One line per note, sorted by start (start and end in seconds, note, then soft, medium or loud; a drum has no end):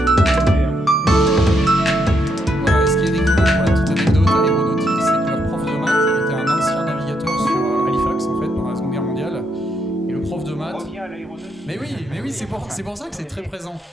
0.00 0.15 B1 loud
0.00 1.04 D3 medium
0.00 1.02 F#3 medium
0.00 1.02 A3 medium
0.00 1.03 B3 medium
0.00 1.04 B3 medium
0.00 1.04 D4 medium
0.00 1.05 F#4 medium
0.00 1.04 A4 medium
0.00 1.07 A4 medium
0.00 1.32 B4 medium
0.00 0.27 D5 medium
0.00 0.17 E5 medium
0.07 0.26 E6 medium
0.07 closed hi-hat soft
0.18 0.46 B1 loud
0.18 1.77 E5 medium
0.18 kick loud
0.18 closed hi-hat medium
0.27 0.47 D5 medium
0.27 clap loud
0.27 closed hi-hat medium
0.34 cross-stick loud
0.34 closed hi-hat medium
0.40 closed hi-hat soft
0.47 0.67 B1 loud
0.47 1.33 D5 medium
0.47 kick medium
0.47 closed hi-hat medium
0.87 1.06 D6 medium
1.04 1.28 F#1 loud
1.04 3.81 E3 medium
1.04 3.82 F#3 medium
1.04 4.24 F#3 medium
1.04 3.83 A3 medium
1.04 4.24 E4 medium
1.04 4.24 A4 medium
1.04 2.67 A4 loud
1.04 1.63 C#6 medium
1.04 kick loud
1.04 closed hi-hat medium
1.04 downlifter medium
1.09 3.84 C#4 medium
1.09 3.85 E4 medium
1.27 1.37 A1 loud
1.27 1.63 C#5 medium
1.27 closed hi-hat medium
1.38 1.47 F#1 loud
1.38 kick medium
1.47 2.05 F#1 loud
1.47 kick medium
1.47 closed hi-hat medium
1.57 1.93 D5 medium
1.67 1.86 E6 medium
1.67 closed hi-hat medium
1.78 3.37 E5 medium
1.87 2.07 C#5 medium
1.87 clap loud
1.87 closed hi-hat medium
2.07 2.26 F#1 loud
2.07 2.87 C#5 medium
2.07 kick medium
2.07 closed hi-hat medium
2.27 closed hi-hat medium
2.38 closed hi-hat medium
2.47 2.66 F#1 loud
2.47 4.52 B4 medium
2.47 closed hi-hat medium
2.67 3.19 F#1 loud
2.67 4.27 A4 medium
2.67 3.23 G#6 medium
2.67 kick loud
2.67 closed hi-hat medium
2.87 3.24 C#5 medium
2.87 closed hi-hat medium
3.07 closed hi-hat medium
3.18 3.37 C#2 loud
3.18 3.53 D5 medium
3.27 3.46 F#6 medium
3.27 closed hi-hat medium
3.38 3.66 F#1 loud
3.38 4.97 E5 medium
3.38 kick loud
3.47 3.67 C#5 medium
3.47 clap loud
3.47 closed hi-hat medium
3.67 3.86 F#1 loud
3.67 4.47 C#5 medium
3.67 kick medium
3.67 closed hi-hat medium
3.85 4.22 E3 medium
3.85 4.26 F#3 soft
3.85 4.23 A3 medium
3.85 4.27 C#4 soft
3.85 4.28 E4 medium
3.85 closed hi-hat medium
3.98 clap medium
4.07 4.26 F#2 loud
4.07 kick loud
4.07 closed hi-hat medium
4.23 7.41 E3 medium
4.23 7.39 A3 medium
4.23 7.43 B3 medium
4.27 7.44 A3 medium
4.27 7.44 C#4 medium
4.27 7.43 C#4 medium
4.27 7.45 E4 medium
4.27 5.87 A4 loud
4.27 7.44 B4 medium
4.27 4.83 C#6 medium
4.47 4.84 C#5 medium
4.78 5.13 D5 medium
4.87 5.06 E6 medium
4.98 6.57 E5 medium
5.07 5.27 C#5 medium
5.27 6.07 C#5 medium
5.67 7.72 B4 medium
5.87 8.07 A4 medium
5.87 6.43 F#6 loud
6.07 6.44 C#5 medium
6.38 6.73 D5 medium
6.47 6.66 E6 medium
6.58 8.30 E5 medium
6.67 6.87 C#5 medium
6.87 7.47 C#5 medium
7.27 7.46 C#6 medium
7.40 11.69 A3 medium
7.45 11.43 F#3 medium
7.45 11.73 C#4 medium
7.45 11.43 E4 medium
7.45 11.43 A4 medium
7.45 9.38 C#5 medium
7.45 8.63 C#6 medium
7.49 11.78 E4 medium
7.54 11.83 F#4 medium